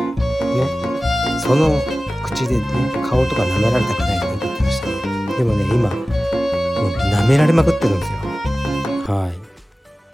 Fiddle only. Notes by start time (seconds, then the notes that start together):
0.19 C#5
1.02 F5
1.45 C5
1.67 C#5
1.90 C5
2.09 A#4
2.31 A#4
2.45 C#5
2.52 C5
2.93 C#5
3.13 C5
4.00 F5
4.22 C#5
4.40 C5
4.62 C#5
4.84 C5
5.04 A#4
5.29 C5
5.48 C5
6.11 C#5
6.99 F5
7.38 C5
7.60 C#5
7.82 C5
8.02 A#4
8.26 A#4
8.46 C5
8.87 C#5